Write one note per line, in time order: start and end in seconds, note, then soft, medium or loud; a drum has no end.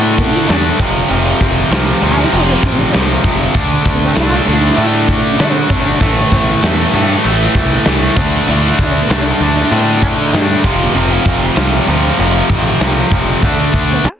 0.00 0.31 A2 loud
0.00 0.47 D3 loud
0.00 0.48 A3 loud
0.00 0.48 D4 loud
0.18 kick medium
0.18 crash medium
0.48 0.71 E2 medium
0.48 0.77 D3 medium
0.48 0.80 A3 medium
0.48 0.78 D4 loud
0.48 snare loud
0.48 crash medium
0.79 1.01 F1 medium
0.79 1.08 F2 loud
0.79 1.09 C3 loud
0.79 1.10 F3 loud
0.79 kick loud
0.79 crash loud
1.10 1.32 F1 loud
1.10 1.70 F2 loud
1.10 1.71 C3 loud
1.10 1.72 F3 loud
1.10 crash medium
1.41 1.62 F1 medium
1.41 kick medium
1.41 crash medium
1.71 1.93 C2 loud
1.71 2.00 F2 loud
1.71 2.01 C3 loud
1.71 2.02 F3 loud
1.71 snare loud
1.71 crash medium
2.01 2.24 D2 medium
2.01 2.30 F2 medium
2.01 2.31 C3 loud
2.01 2.32 F3 loud
2.01 crash medium
2.32 2.54 F1 loud
2.32 2.93 F2 loud
2.32 2.93 C3 loud
2.32 2.94 F3 loud
2.32 crash medium
2.63 2.85 A1 loud
2.63 kick medium
2.63 crash medium
2.93 3.16 C2 medium
2.93 3.22 F2 medium
2.93 3.23 C3 medium
2.93 3.23 F3 loud
2.93 snare loud
2.93 crash medium
3.23 3.46 F1 loud
3.23 3.53 F2 medium
3.23 3.53 C3 loud
3.23 3.54 F3 medium
3.23 kick medium
3.23 crash medium
3.54 3.77 D2 medium
3.54 4.14 D3 medium
3.54 4.16 A3 loud
3.54 4.15 D4 loud
3.54 kick loud
3.54 crash medium
3.85 4.07 D2 medium
3.85 kick loud
3.85 crash medium
4.15 4.39 C2 medium
4.15 4.45 D3 medium
4.15 4.46 A3 medium
4.15 4.46 D4 medium
4.15 snare loud
4.15 crash medium
4.46 4.69 D2 medium
4.46 4.75 D3 loud
4.46 4.77 A3 loud
4.46 4.77 D4 loud
4.46 crash medium
4.76 5.21 A2 loud
4.76 5.38 D3 medium
4.76 5.39 A3 loud
4.76 5.39 D4 loud
4.76 crash medium
5.08 kick medium
5.08 crash medium
5.39 5.69 D3 medium
5.39 5.61 D3 medium
5.39 5.70 A3 medium
5.39 5.70 D4 loud
5.39 snare loud
5.39 crash medium
5.70 5.92 G1 medium
5.70 5.99 D3 medium
5.70 6.01 A3 loud
5.70 6.00 D4 loud
5.70 kick medium
5.70 crash medium
6.00 6.23 A1 medium
6.00 6.62 A2 medium
6.00 6.62 E3 loud
6.00 6.63 A3 loud
6.00 kick loud
6.00 crash medium
6.32 6.54 A1 medium
6.32 kick medium
6.32 crash medium
6.63 6.85 E2 medium
6.63 6.92 A2 medium
6.63 6.93 E3 loud
6.63 6.94 A3 loud
6.63 snare loud
6.63 crash medium
6.93 7.16 G2 medium
6.93 7.23 A2 medium
6.93 7.23 E3 loud
6.93 7.25 A3 loud
6.93 crash medium
7.24 7.46 A1 loud
7.24 7.85 A2 medium
7.24 7.85 E3 loud
7.24 7.86 A3 loud
7.24 crash medium
7.55 7.77 C2 medium
7.55 kick medium
7.55 crash medium
7.85 8.08 C2 medium
7.85 8.15 A2 medium
7.85 8.15 E3 loud
7.85 8.18 A3 loud
7.85 snare loud
7.85 crash medium
8.16 8.39 D2 loud
8.16 8.46 D3 medium
8.16 8.48 A3 loud
8.16 8.48 D4 loud
8.16 kick loud
8.16 crash loud
8.47 8.70 D2 medium
8.47 9.08 D3 loud
8.47 9.10 A3 loud
8.47 9.09 D4 loud
8.47 crash medium
8.79 9.01 D2 medium
8.79 kick medium
8.79 crash medium
9.09 9.32 C2 loud
9.09 9.40 D3 medium
9.09 9.42 A3 medium
9.09 9.41 D4 loud
9.09 snare loud
9.09 crash medium
9.40 9.62 D2 medium
9.40 9.70 D3 medium
9.40 9.72 A3 loud
9.40 9.71 D4 medium
9.40 crash medium
9.71 10.15 A2 loud
9.71 10.32 D3 loud
9.71 10.33 A3 medium
9.71 10.33 D4 loud
9.71 crash medium
10.02 kick medium
10.02 crash medium
10.33 10.55 G2 medium
10.33 10.62 D3 medium
10.33 10.65 A3 loud
10.33 10.63 D4 loud
10.33 snare loud
10.33 crash medium
10.64 10.86 F1 loud
10.64 10.94 F2 medium
10.64 10.94 C3 loud
10.64 10.96 F3 loud
10.64 kick medium
10.64 crash loud
10.94 11.17 F1 medium
10.94 11.56 F2 loud
10.94 11.56 C3 loud
10.94 11.58 F3 loud
10.94 crash medium
11.25 11.47 F1 medium
11.25 kick medium
11.25 crash medium
11.56 11.79 C2 loud
11.56 11.86 F2 medium
11.56 11.87 C3 loud
11.56 11.88 F3 loud
11.56 snare loud
11.56 crash loud
11.87 12.10 D2 medium
11.87 12.17 F2 medium
11.87 12.18 C3 medium
11.87 12.18 F3 loud
11.87 crash medium
12.18 12.41 F1 loud
12.18 12.79 F2 loud
12.18 12.80 C3 loud
12.18 12.81 F3 medium
12.18 crash medium
12.49 12.72 A1 medium
12.49 kick medium
12.49 crash medium
12.80 13.02 C2 medium
12.80 13.11 F2 medium
12.80 13.11 C3 medium
12.80 13.12 F3 loud
12.80 snare loud
12.80 crash medium
13.11 13.33 F1 loud
13.11 13.41 F2 medium
13.11 13.41 C3 medium
13.11 13.42 F3 loud
13.11 kick medium
13.11 crash medium
13.42 13.65 D2 medium
13.42 14.04 D3 medium
13.42 14.04 A3 loud
13.42 14.04 D4 loud
13.42 kick loud
13.42 crash medium
13.74 13.95 D2 medium
13.74 kick medium
13.74 crash medium
14.04 14.10 C2 loud
14.04 14.10 D3 medium
14.04 14.10 A3 loud
14.04 14.10 D4 loud
14.04 snare loud
14.04 crash medium